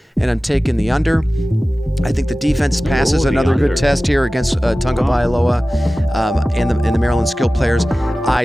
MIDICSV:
0, 0, Header, 1, 6, 480
1, 0, Start_track
1, 0, Key_signature, 0, "minor"
1, 0, Tempo, 483871
1, 165, Time_signature, 4, 2, 24, 8
1, 8307, End_track
2, 0, Start_track
2, 0, Title_t, "String machine"
2, 0, Program_c, 0, 50
2, 7844, Note_on_c, 0, 74, 80
2, 7845, Note_on_c, 0, 86, 79
2, 8307, Note_off_c, 0, 74, 0
2, 8307, Note_off_c, 0, 86, 0
2, 8307, End_track
3, 0, Start_track
3, 0, Title_t, "Ambient pad"
3, 0, Program_c, 1, 92
3, 164, Note_on_c, 1, 67, 85
3, 545, Note_on_c, 1, 81, 71
3, 1005, Note_on_c, 1, 72, 85
3, 2085, Note_on_c, 1, 65, 73
3, 2759, Note_off_c, 1, 67, 0
3, 2760, Note_off_c, 1, 72, 0
3, 2843, Note_on_c, 1, 76, 70
3, 3765, Note_off_c, 1, 65, 0
3, 3767, Note_on_c, 1, 64, 71
3, 3932, Note_on_c, 1, 74, 74
3, 4250, Note_on_c, 1, 79, 77
3, 4536, Note_off_c, 1, 76, 0
3, 4536, Note_off_c, 1, 81, 0
3, 5686, Note_off_c, 1, 64, 0
3, 5686, Note_on_c, 1, 65, 77
3, 6555, Note_off_c, 1, 79, 0
3, 6657, Note_on_c, 1, 84, 78
3, 7843, Note_on_c, 1, 67, 70
3, 7845, Note_off_c, 1, 65, 0
3, 8307, Note_off_c, 1, 67, 0
3, 8307, Note_off_c, 1, 74, 0
3, 8307, Note_off_c, 1, 84, 0
3, 8307, End_track
4, 0, Start_track
4, 0, Title_t, "Grand piano"
4, 0, Program_c, 2, 0
4, 7844, Note_on_c, 2, 45, 72
4, 7844, Note_on_c, 2, 60, 66
4, 7844, Note_on_c, 2, 64, 66
4, 7844, Note_on_c, 2, 67, 66
4, 7844, Note_on_c, 2, 69, 64
4, 7845, Note_on_c, 2, 72, 78
4, 7996, Note_off_c, 2, 45, 0
4, 7996, Note_off_c, 2, 60, 0
4, 7996, Note_off_c, 2, 64, 0
4, 7996, Note_off_c, 2, 67, 0
4, 7996, Note_off_c, 2, 69, 0
4, 7997, Note_off_c, 2, 72, 0
4, 8211, Note_on_c, 2, 45, 74
4, 8211, Note_on_c, 2, 60, 67
4, 8211, Note_on_c, 2, 64, 70
4, 8211, Note_on_c, 2, 67, 67
4, 8211, Note_on_c, 2, 69, 71
4, 8211, Note_on_c, 2, 72, 84
4, 8307, Note_off_c, 2, 45, 0
4, 8307, Note_off_c, 2, 60, 0
4, 8307, Note_off_c, 2, 64, 0
4, 8307, Note_off_c, 2, 67, 0
4, 8307, Note_off_c, 2, 69, 0
4, 8307, Note_off_c, 2, 72, 0
4, 8307, End_track
5, 0, Start_track
5, 0, Title_t, "FM bass"
5, 0, Program_c, 3, 39
5, 165, Note_on_c, 3, 33, 96
5, 265, Note_off_c, 3, 33, 0
5, 533, Note_on_c, 3, 33, 85
5, 621, Note_off_c, 3, 33, 0
5, 886, Note_on_c, 3, 33, 88
5, 1078, Note_off_c, 3, 33, 0
5, 1125, Note_on_c, 3, 33, 95
5, 1450, Note_off_c, 3, 33, 0
5, 1493, Note_on_c, 3, 45, 86
5, 1582, Note_off_c, 3, 45, 0
5, 1845, Note_on_c, 3, 31, 94
5, 2038, Note_off_c, 3, 31, 0
5, 2084, Note_on_c, 3, 29, 96
5, 2185, Note_off_c, 3, 29, 0
5, 2453, Note_on_c, 3, 29, 85
5, 2542, Note_off_c, 3, 29, 0
5, 2805, Note_on_c, 3, 29, 91
5, 2998, Note_off_c, 3, 29, 0
5, 3045, Note_on_c, 3, 29, 95
5, 3369, Note_off_c, 3, 29, 0
5, 3412, Note_on_c, 3, 41, 88
5, 3501, Note_off_c, 3, 41, 0
5, 3764, Note_on_c, 3, 28, 97
5, 3957, Note_off_c, 3, 28, 0
5, 4005, Note_on_c, 3, 28, 93
5, 4105, Note_off_c, 3, 28, 0
5, 4372, Note_on_c, 3, 28, 85
5, 4461, Note_off_c, 3, 28, 0
5, 4725, Note_on_c, 3, 28, 87
5, 4918, Note_off_c, 3, 28, 0
5, 4964, Note_on_c, 3, 28, 94
5, 5289, Note_off_c, 3, 28, 0
5, 5331, Note_on_c, 3, 40, 86
5, 5421, Note_off_c, 3, 40, 0
5, 5683, Note_on_c, 3, 38, 96
5, 5877, Note_off_c, 3, 38, 0
5, 5924, Note_on_c, 3, 38, 94
5, 6025, Note_off_c, 3, 38, 0
5, 6291, Note_on_c, 3, 38, 85
5, 6381, Note_off_c, 3, 38, 0
5, 6644, Note_on_c, 3, 38, 89
5, 6837, Note_off_c, 3, 38, 0
5, 6884, Note_on_c, 3, 38, 97
5, 7209, Note_off_c, 3, 38, 0
5, 7491, Note_on_c, 3, 38, 83
5, 7806, Note_off_c, 3, 38, 0
5, 7844, Note_on_c, 3, 33, 94
5, 7945, Note_off_c, 3, 33, 0
5, 8212, Note_on_c, 3, 33, 86
5, 8301, Note_off_c, 3, 33, 0
5, 8307, End_track
6, 0, Start_track
6, 0, Title_t, "Drums"
6, 162, Note_on_c, 9, 54, 47
6, 164, Note_on_c, 9, 36, 111
6, 261, Note_off_c, 9, 54, 0
6, 264, Note_off_c, 9, 36, 0
6, 405, Note_on_c, 9, 46, 98
6, 504, Note_off_c, 9, 46, 0
6, 526, Note_on_c, 9, 54, 38
6, 533, Note_on_c, 9, 46, 58
6, 625, Note_off_c, 9, 54, 0
6, 632, Note_off_c, 9, 46, 0
6, 645, Note_on_c, 9, 36, 99
6, 744, Note_off_c, 9, 36, 0
6, 776, Note_on_c, 9, 63, 89
6, 875, Note_off_c, 9, 63, 0
6, 885, Note_on_c, 9, 46, 100
6, 888, Note_on_c, 9, 54, 90
6, 984, Note_off_c, 9, 46, 0
6, 987, Note_off_c, 9, 54, 0
6, 1019, Note_on_c, 9, 54, 38
6, 1119, Note_off_c, 9, 54, 0
6, 1124, Note_on_c, 9, 54, 52
6, 1125, Note_on_c, 9, 36, 112
6, 1223, Note_off_c, 9, 54, 0
6, 1224, Note_off_c, 9, 36, 0
6, 1361, Note_on_c, 9, 54, 84
6, 1365, Note_on_c, 9, 46, 98
6, 1367, Note_on_c, 9, 63, 58
6, 1460, Note_off_c, 9, 54, 0
6, 1465, Note_off_c, 9, 46, 0
6, 1466, Note_off_c, 9, 63, 0
6, 1495, Note_on_c, 9, 54, 33
6, 1594, Note_off_c, 9, 54, 0
6, 1596, Note_on_c, 9, 54, 46
6, 1605, Note_on_c, 9, 36, 97
6, 1695, Note_off_c, 9, 54, 0
6, 1704, Note_off_c, 9, 36, 0
6, 1733, Note_on_c, 9, 54, 34
6, 1833, Note_off_c, 9, 54, 0
6, 1846, Note_on_c, 9, 46, 102
6, 1848, Note_on_c, 9, 54, 93
6, 1945, Note_off_c, 9, 46, 0
6, 1948, Note_off_c, 9, 54, 0
6, 1971, Note_on_c, 9, 54, 35
6, 1972, Note_on_c, 9, 63, 83
6, 2070, Note_off_c, 9, 54, 0
6, 2071, Note_off_c, 9, 63, 0
6, 2079, Note_on_c, 9, 54, 51
6, 2084, Note_on_c, 9, 36, 113
6, 2178, Note_off_c, 9, 54, 0
6, 2184, Note_off_c, 9, 36, 0
6, 2325, Note_on_c, 9, 46, 101
6, 2331, Note_on_c, 9, 54, 83
6, 2424, Note_off_c, 9, 46, 0
6, 2430, Note_off_c, 9, 54, 0
6, 2452, Note_on_c, 9, 54, 37
6, 2551, Note_off_c, 9, 54, 0
6, 2561, Note_on_c, 9, 54, 47
6, 2564, Note_on_c, 9, 36, 104
6, 2660, Note_off_c, 9, 54, 0
6, 2663, Note_off_c, 9, 36, 0
6, 2692, Note_on_c, 9, 63, 90
6, 2791, Note_off_c, 9, 63, 0
6, 2805, Note_on_c, 9, 46, 104
6, 2805, Note_on_c, 9, 54, 99
6, 2904, Note_off_c, 9, 46, 0
6, 2904, Note_off_c, 9, 54, 0
6, 2935, Note_on_c, 9, 54, 41
6, 3034, Note_off_c, 9, 54, 0
6, 3044, Note_on_c, 9, 36, 116
6, 3143, Note_off_c, 9, 36, 0
6, 3278, Note_on_c, 9, 63, 65
6, 3280, Note_on_c, 9, 54, 85
6, 3284, Note_on_c, 9, 46, 106
6, 3377, Note_off_c, 9, 63, 0
6, 3379, Note_off_c, 9, 54, 0
6, 3383, Note_off_c, 9, 46, 0
6, 3404, Note_on_c, 9, 54, 38
6, 3503, Note_off_c, 9, 54, 0
6, 3517, Note_on_c, 9, 54, 53
6, 3524, Note_on_c, 9, 36, 99
6, 3616, Note_off_c, 9, 54, 0
6, 3624, Note_off_c, 9, 36, 0
6, 3650, Note_on_c, 9, 54, 32
6, 3750, Note_off_c, 9, 54, 0
6, 3760, Note_on_c, 9, 54, 80
6, 3765, Note_on_c, 9, 46, 105
6, 3859, Note_off_c, 9, 54, 0
6, 3864, Note_off_c, 9, 46, 0
6, 3885, Note_on_c, 9, 54, 41
6, 3887, Note_on_c, 9, 63, 93
6, 3985, Note_off_c, 9, 54, 0
6, 3986, Note_off_c, 9, 63, 0
6, 4005, Note_on_c, 9, 36, 114
6, 4104, Note_off_c, 9, 36, 0
6, 4238, Note_on_c, 9, 54, 90
6, 4245, Note_on_c, 9, 46, 106
6, 4337, Note_off_c, 9, 54, 0
6, 4344, Note_off_c, 9, 46, 0
6, 4371, Note_on_c, 9, 54, 36
6, 4373, Note_on_c, 9, 46, 62
6, 4470, Note_off_c, 9, 54, 0
6, 4472, Note_off_c, 9, 46, 0
6, 4477, Note_on_c, 9, 54, 48
6, 4484, Note_on_c, 9, 36, 107
6, 4577, Note_off_c, 9, 54, 0
6, 4584, Note_off_c, 9, 36, 0
6, 4611, Note_on_c, 9, 63, 85
6, 4710, Note_off_c, 9, 63, 0
6, 4725, Note_on_c, 9, 46, 105
6, 4727, Note_on_c, 9, 54, 85
6, 4824, Note_off_c, 9, 46, 0
6, 4826, Note_off_c, 9, 54, 0
6, 4856, Note_on_c, 9, 54, 37
6, 4955, Note_off_c, 9, 54, 0
6, 4964, Note_on_c, 9, 54, 55
6, 4965, Note_on_c, 9, 36, 117
6, 5063, Note_off_c, 9, 54, 0
6, 5064, Note_off_c, 9, 36, 0
6, 5198, Note_on_c, 9, 63, 65
6, 5203, Note_on_c, 9, 54, 89
6, 5204, Note_on_c, 9, 46, 109
6, 5297, Note_off_c, 9, 63, 0
6, 5302, Note_off_c, 9, 54, 0
6, 5304, Note_off_c, 9, 46, 0
6, 5335, Note_on_c, 9, 54, 36
6, 5434, Note_off_c, 9, 54, 0
6, 5444, Note_on_c, 9, 36, 99
6, 5448, Note_on_c, 9, 54, 51
6, 5543, Note_off_c, 9, 36, 0
6, 5547, Note_off_c, 9, 54, 0
6, 5571, Note_on_c, 9, 54, 37
6, 5670, Note_off_c, 9, 54, 0
6, 5685, Note_on_c, 9, 46, 109
6, 5686, Note_on_c, 9, 54, 95
6, 5784, Note_off_c, 9, 46, 0
6, 5785, Note_off_c, 9, 54, 0
6, 5804, Note_on_c, 9, 54, 38
6, 5807, Note_on_c, 9, 63, 89
6, 5904, Note_off_c, 9, 54, 0
6, 5906, Note_off_c, 9, 63, 0
6, 5923, Note_on_c, 9, 54, 50
6, 5924, Note_on_c, 9, 36, 118
6, 6022, Note_off_c, 9, 54, 0
6, 6023, Note_off_c, 9, 36, 0
6, 6162, Note_on_c, 9, 54, 85
6, 6165, Note_on_c, 9, 46, 103
6, 6261, Note_off_c, 9, 54, 0
6, 6264, Note_off_c, 9, 46, 0
6, 6299, Note_on_c, 9, 54, 37
6, 6398, Note_off_c, 9, 54, 0
6, 6404, Note_on_c, 9, 36, 108
6, 6407, Note_on_c, 9, 54, 49
6, 6503, Note_off_c, 9, 36, 0
6, 6506, Note_off_c, 9, 54, 0
6, 6532, Note_on_c, 9, 63, 91
6, 6631, Note_off_c, 9, 63, 0
6, 6645, Note_on_c, 9, 46, 105
6, 6646, Note_on_c, 9, 54, 86
6, 6744, Note_off_c, 9, 46, 0
6, 6746, Note_off_c, 9, 54, 0
6, 6767, Note_on_c, 9, 54, 37
6, 6867, Note_off_c, 9, 54, 0
6, 6884, Note_on_c, 9, 36, 117
6, 6887, Note_on_c, 9, 54, 53
6, 6983, Note_off_c, 9, 36, 0
6, 6987, Note_off_c, 9, 54, 0
6, 7124, Note_on_c, 9, 54, 87
6, 7125, Note_on_c, 9, 46, 105
6, 7126, Note_on_c, 9, 63, 55
6, 7223, Note_off_c, 9, 54, 0
6, 7224, Note_off_c, 9, 46, 0
6, 7225, Note_off_c, 9, 63, 0
6, 7248, Note_on_c, 9, 54, 37
6, 7347, Note_off_c, 9, 54, 0
6, 7362, Note_on_c, 9, 54, 54
6, 7364, Note_on_c, 9, 36, 101
6, 7461, Note_off_c, 9, 54, 0
6, 7463, Note_off_c, 9, 36, 0
6, 7487, Note_on_c, 9, 54, 33
6, 7586, Note_off_c, 9, 54, 0
6, 7601, Note_on_c, 9, 54, 89
6, 7605, Note_on_c, 9, 46, 104
6, 7701, Note_off_c, 9, 54, 0
6, 7704, Note_off_c, 9, 46, 0
6, 7732, Note_on_c, 9, 46, 59
6, 7732, Note_on_c, 9, 63, 96
6, 7733, Note_on_c, 9, 54, 39
6, 7831, Note_off_c, 9, 63, 0
6, 7832, Note_off_c, 9, 46, 0
6, 7832, Note_off_c, 9, 54, 0
6, 7838, Note_on_c, 9, 54, 53
6, 7844, Note_on_c, 9, 36, 115
6, 7845, Note_on_c, 9, 42, 49
6, 7937, Note_off_c, 9, 54, 0
6, 7943, Note_off_c, 9, 36, 0
6, 7944, Note_off_c, 9, 42, 0
6, 7973, Note_on_c, 9, 42, 25
6, 8073, Note_off_c, 9, 42, 0
6, 8081, Note_on_c, 9, 54, 89
6, 8085, Note_on_c, 9, 46, 100
6, 8180, Note_off_c, 9, 54, 0
6, 8185, Note_off_c, 9, 46, 0
6, 8212, Note_on_c, 9, 54, 39
6, 8213, Note_on_c, 9, 46, 59
6, 8307, Note_off_c, 9, 46, 0
6, 8307, Note_off_c, 9, 54, 0
6, 8307, End_track
0, 0, End_of_file